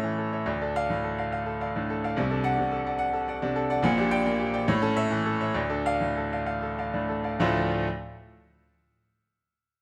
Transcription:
0.00 0.45 A2 loud
0.00 0.27 E3 medium
0.00 0.50 C#4 medium
0.00 0.18 A4 medium
0.00 0.33 C#5 medium
0.00 0.33 E5 loud
0.18 0.42 A4 medium
0.33 0.46 C#5 medium
0.33 0.46 E5 medium
0.46 2.12 D2 loud
0.46 0.70 D5 medium
0.61 0.84 D4 medium
0.61 0.84 A4 medium
0.76 0.89 D5 medium
0.76 0.89 F5 loud
0.90 1.13 A2 medium
1.04 1.27 A4 medium
1.18 1.31 D5 medium
1.18 1.31 F5 medium
1.32 1.55 F5 medium
1.46 1.69 A4 medium
1.61 1.74 D5 medium
1.61 1.74 F5 medium
1.76 1.98 A2 medium
1.76 1.98 D4 medium
1.90 2.12 A4 medium
2.04 2.16 D5 medium
2.04 2.17 F5 medium
2.16 3.79 C2 loud
2.16 2.56 C3 loud
2.16 2.40 D5 medium
2.31 2.53 D4 medium
2.31 2.53 A4 medium
2.43 2.57 D5 medium
2.43 2.57 F#5 loud
2.58 2.80 C3 medium
2.72 2.94 A4 medium
2.86 2.99 D5 medium
2.86 2.97 F#5 medium
2.99 3.21 F#5 loud
3.13 3.36 A4 medium
3.28 3.40 D5 medium
3.28 3.41 F#5 medium
3.42 3.64 C3 loud
3.42 3.64 D4 medium
3.56 3.78 A4 medium
3.70 3.82 D5 loud
3.70 3.83 F#5 loud
3.83 4.65 A#1 loud
3.83 4.66 A#2 loud
3.83 4.06 D5 loud
3.98 4.20 D4 loud
3.98 4.20 G4 loud
4.11 4.24 D5 loud
4.11 4.24 G5 loud
4.26 4.48 A#3 loud
4.39 4.62 G4 medium
4.53 4.66 D5 medium
4.53 4.67 G5 loud
4.68 5.53 A2 loud
4.68 4.91 C#5 loud
4.82 5.05 C#4 medium
4.82 5.05 A4 loud
4.96 5.10 C#5 medium
4.96 5.10 E5 loud
5.11 5.35 E3 loud
5.26 5.50 A4 medium
5.41 5.54 C#5 medium
5.41 5.54 E5 loud
5.54 7.36 D2 loud
5.54 5.80 D5 medium
5.70 5.95 D4 medium
5.70 5.95 A4 medium
5.86 6.00 D5 medium
5.86 6.00 F5 loud
6.01 6.26 A2 medium
6.17 6.42 A4 medium
6.32 6.46 D5 medium
6.32 6.45 F5 medium
6.46 6.72 F5 medium
6.62 6.88 A4 medium
6.78 6.92 D5 medium
6.78 6.93 F5 medium
6.93 7.19 A2 medium
6.93 7.19 D4 medium
7.09 7.34 A4 medium
7.24 7.39 D5 medium
7.24 7.39 F5 medium
7.40 7.74 D2 loud
7.40 7.74 A2 loud
7.40 7.75 F3 loud
7.40 7.75 A3 loud
7.40 7.75 D4 loud
7.40 7.75 F4 loud

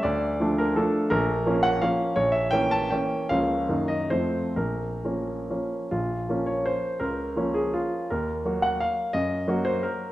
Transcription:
0.03 0.40 D2 medium
0.03 0.59 D5 medium
0.40 0.73 F3 medium
0.40 0.73 A3 medium
0.40 0.74 D4 medium
0.58 0.76 A#4 medium
0.76 1.08 F3 soft
0.76 1.08 A3 medium
0.76 1.08 D4 medium
0.76 1.11 A4 medium
1.10 1.46 A#1 medium
1.10 1.64 A#4 medium
1.46 1.78 F3 medium
1.46 1.78 A#3 medium
1.46 1.78 C#4 medium
1.63 1.81 F#5 medium
1.82 2.13 F3 soft
1.82 2.13 A#3 medium
1.82 2.14 C#4 medium
1.82 2.16 F5 medium
2.16 2.51 A#1 medium
2.16 2.33 C#5 medium
2.32 2.51 E5 medium
2.51 2.88 E3 medium
2.51 2.88 A#3 medium
2.51 2.88 C#4 medium
2.51 2.72 G5 loud
2.71 2.92 A5 medium
2.90 3.25 E3 soft
2.90 3.25 A#3 soft
2.90 3.25 C#4 medium
2.90 3.28 G5 medium
3.29 3.67 C#2 medium
3.29 3.65 F3 soft
3.29 3.65 A#3 soft
3.29 3.65 C#4 soft
3.29 3.89 F5 medium
3.69 4.10 F#2 medium
3.69 4.07 D#3 soft
3.69 4.07 A#3 soft
3.69 4.08 D#4 soft
3.88 4.10 D#5 medium
4.10 4.55 F2 soft
4.10 4.52 F3 soft
4.10 4.53 A3 soft
4.10 4.53 C4 soft
4.10 4.56 C5 medium
4.56 5.03 A#1 soft
4.56 5.50 A#4 medium
5.05 5.46 F3 soft
5.05 5.46 A#3 soft
5.05 5.46 C#4 soft
5.50 5.88 F3 soft
5.50 5.88 A#3 soft
5.50 5.88 C#4 soft
5.91 6.29 A#1 soft
5.91 6.49 F4 medium
6.29 6.98 F3 soft
6.29 6.98 A#3 soft
6.29 6.99 C#4 soft
6.46 6.66 C#5 medium
6.66 7.01 C5 medium
7.00 7.35 C#2 soft
7.00 7.55 A#4 medium
7.36 8.06 F3 soft
7.36 8.06 A#3 soft
7.36 8.06 C#4 medium
7.54 7.74 G#4 medium
7.74 8.09 F4 medium
8.10 8.45 D#2 soft
8.10 8.63 A#4 medium
8.45 9.10 F#3 soft
8.45 9.10 A#3 medium
8.45 9.10 F#4 medium
8.62 8.80 F#5 medium
8.80 9.14 F5 medium
9.13 9.47 F#2 medium
9.13 9.66 D#5 medium
9.48 10.12 F#3 medium
9.48 10.12 A#3 medium
9.48 10.12 F#4 medium
9.65 9.83 C5 medium
9.83 10.12 A#4 medium

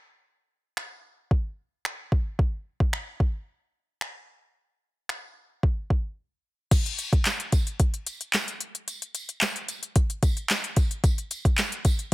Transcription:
0.77 finger snap loud
1.31 kick medium
1.85 finger snap loud
2.12 kick medium
2.39 kick loud
2.80 kick loud
2.93 finger snap loud
3.20 kick medium
4.01 finger snap loud
5.09 finger snap loud
5.63 kick medium
5.90 kick medium
6.71 kick loud
6.71 closed hi-hat medium
6.71 crash loud
6.71 tambourine soft
6.86 closed hi-hat medium
6.98 closed hi-hat medium
6.98 tambourine medium
7.13 kick loud
7.13 closed hi-hat soft
7.25 snare medium
7.25 clap loud
7.25 closed hi-hat loud
7.25 tambourine medium
7.40 closed hi-hat medium
7.52 kick medium
7.52 closed hi-hat medium
7.52 tambourine medium
7.67 closed hi-hat soft
7.80 kick loud
7.80 closed hi-hat medium
7.94 closed hi-hat medium
8.07 closed hi-hat medium
8.07 tambourine soft
8.21 closed hi-hat soft
8.33 snare loud
8.33 clap loud
8.33 closed hi-hat loud
8.33 tambourine medium
8.48 closed hi-hat medium
8.61 closed hi-hat medium
8.75 closed hi-hat medium
8.88 closed hi-hat medium
8.88 tambourine medium
9.02 closed hi-hat medium
9.15 closed hi-hat medium
9.15 tambourine medium
9.29 closed hi-hat medium
9.41 snare medium
9.41 clap loud
9.41 closed hi-hat loud
9.41 tambourine medium
9.56 closed hi-hat medium
9.68 closed hi-hat medium
9.68 tambourine medium
9.83 closed hi-hat soft
9.96 kick loud
9.96 closed hi-hat medium
10.10 closed hi-hat medium
10.23 kick loud
10.23 closed hi-hat medium
10.23 tambourine soft
10.37 closed hi-hat soft
10.50 snare loud
10.50 clap loud
10.50 closed hi-hat loud
10.50 tambourine medium
10.64 closed hi-hat medium
10.76 kick medium
10.76 closed hi-hat medium
10.76 tambourine soft
10.91 closed hi-hat medium
11.04 kick loud
11.04 closed hi-hat medium
11.04 tambourine medium
11.18 closed hi-hat medium
11.31 closed hi-hat medium
11.31 tambourine medium
11.45 kick loud
11.45 closed hi-hat medium
11.58 snare medium
11.58 clap loud
11.58 closed hi-hat loud
11.58 tambourine medium
11.72 closed hi-hat medium
11.85 kick medium
11.85 closed hi-hat medium
11.85 tambourine medium
11.99 closed hi-hat medium

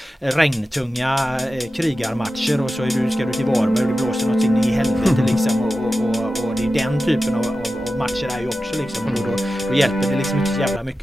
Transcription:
0.31 7.18 A3 medium
0.31 7.18 C4 medium
0.31 10.76 B4 medium
0.31 closed hi-hat medium
0.53 closed hi-hat soft
0.74 closed hi-hat medium
0.96 closed hi-hat medium
1.17 closed hi-hat medium
1.39 closed hi-hat medium
1.60 closed hi-hat medium
1.82 closed hi-hat medium
2.04 closed hi-hat medium
2.25 closed hi-hat soft
2.47 closed hi-hat medium
2.68 closed hi-hat medium
2.90 closed hi-hat medium
3.12 closed hi-hat soft
3.33 closed hi-hat medium
3.55 closed hi-hat medium
3.76 closed hi-hat medium
3.98 closed hi-hat soft
4.19 closed hi-hat medium
4.41 closed hi-hat soft
4.63 closed hi-hat medium
4.84 closed hi-hat medium
5.06 closed hi-hat medium
5.28 closed hi-hat medium
5.49 closed hi-hat medium
5.71 closed hi-hat soft
5.92 closed hi-hat medium
6.14 closed hi-hat soft
6.35 closed hi-hat medium
6.57 closed hi-hat soft
6.78 closed hi-hat medium
7.00 closed hi-hat soft
7.22 10.76 G3 medium
7.22 10.76 D4 medium
7.22 closed hi-hat medium
7.43 closed hi-hat soft
7.65 closed hi-hat medium
7.87 closed hi-hat soft
8.08 closed hi-hat medium
8.30 closed hi-hat soft
8.52 closed hi-hat medium
8.73 closed hi-hat soft
8.95 closed hi-hat medium
9.16 closed hi-hat soft
9.38 closed hi-hat medium
9.60 closed hi-hat soft
9.81 closed hi-hat medium
10.03 closed hi-hat soft
10.24 closed hi-hat medium
10.46 closed hi-hat soft
10.67 closed hi-hat medium

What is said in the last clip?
regntunga eh, krigarmatcher och så är du, ska du till Varberg och det blåser något in i helvete liksom och, och, och, och det är den typen av, av, av matcher är ju också liksom och då, då, då hjälper det liksom inte så jävla mycket